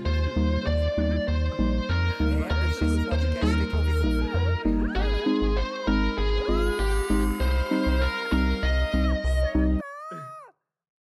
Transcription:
<<
  \new Staff \with { instrumentName = "Lead electric guitar" } { \time 4/4 \key ees \major \tempo 4 = 98 c''4 d''4 c''4 bes'8. r16 | bes'4 c''8 bes'2 r8 | aes'4 c''8 bes'8 aes'4 g'8. r16 | c''4 bes'8 bes'8 ees''4. r8 | }
  \new Staff \with { instrumentName = "Synth keys" } { \time 4/4 \key ees \major r8 <g bes ees'>8 r8 <g bes ees'>8 r8 <g bes ees'>8 r8 <g bes ees'>8 | r8 <g bes ees'>8 r8 <g bes ees'>8 r8 <g bes ees'>8 r8 <g bes ees'>8 | r8 <aes c' ees'>8 r8 <aes c' ees'>8 r8 <aes c' f'>8 r8 <aes c' ees'>8 | r8 <g c' ees'>8 r8 <g c' ees'>8 r8 <g c' ees'>8 r8 <g c' ees'>8 | }
  \new Staff \with { instrumentName = "Analog synth bass" } { \clef bass \time 4/4 \key ees \major ees,8 ees,8 ees,8 ees,8 ees,8 bes,,8 f,8 d,8 | ees,8 ees,8 ees,8 ees,8 ees,8 bes,,8 f,8 g,,8 | aes,,8 r16 aes,,8 r16 aes,,8 aes,,8 aes,,8 aes,,8 aes,,8 | c,8 r16 c,8 r16 c,8 c,8 c,8 c,8 c,8 | }
>>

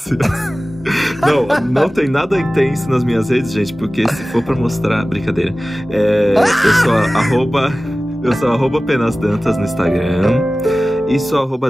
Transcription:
\new Staff \with { instrumentName = "Grand piano" } { \time 6/8 \key a \minor \tempo 4. = 53 << { r2. | <g'' c''' e''' a'''>2. | r2. | r2 <a'' d''' g''' b'''>4 |
r8 e''8 d''8 c''8 a'4 | } \\ { a,,8 c'8 e'8 c'8 g8 c'8 | a,,8 g8 e'8 c'8 g8 c'8 | a,,8 c'8 e'8 c'8 a8 c'8 | a,,8 d'8 g'8 d'8 a8 d'8 |
a,,8 c'8 fis'8 c'8 a8 c'8 | } >> }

